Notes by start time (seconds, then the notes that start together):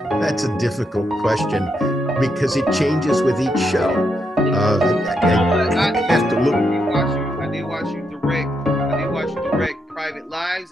0.05 F5
0.10 G#2 C#5 G#5
0.54 F3 G#3 C#4
0.96 G#2
1.11 A#5
1.24 C6
1.31 A#5
1.38 D#3 G#3 C4 G#5
1.53 F#5
1.66 F5
1.74 D#5
1.81 C#3 F4 C#5
2.09 D#5
2.16 F4 C#5
2.25 F3 G#3 C#4
2.51 C5
2.59 C#5
2.67 F#2 F#4 D#5
3.09 F#3 A#3 C#4 F#4 C#5
3.38 C#5
3.46 A4 F#5
3.54 F#2
3.81 E5
3.89 D#5
3.95 F#3 A3 C#4 F#4 C#5
4.37 C#3 F#4 D#5
4.65 F4 C#5
4.81 F3 G#3 C#4 F#4 D#5
5.08 F5
5.17 G#5
5.22 F2 A4 F5
5.52 F#4 D#5
5.67 F3 A3 D#4 A4 F5
5.95 A#4 F#5
6.09 A#2 F3 A#3 C#4 C#5 G#5
6.37 F#4 D#5
6.52 G#2 F#3 C4 D#4 G#4 F5
6.87 D#5
6.94 C#2 C#3 F4 C#5
7.38 G#1 G#2
7.81 F3 G#3 C#4
8.23 C#2 C#3
8.66 C#2 C#3 C#5
8.79 F5
8.93 D#5
9.02 C#5
9.08 F3 G#3 C#4 C5
9.23 A#4
9.36 C5
9.45 C#5
9.52 F#1 F#2 D#5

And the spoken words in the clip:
that's a difficult question because it changes with each show. Uh, I, you know what? I, I have to look. I did watch you. I did watch you direct. I did watch you direct Private Lives.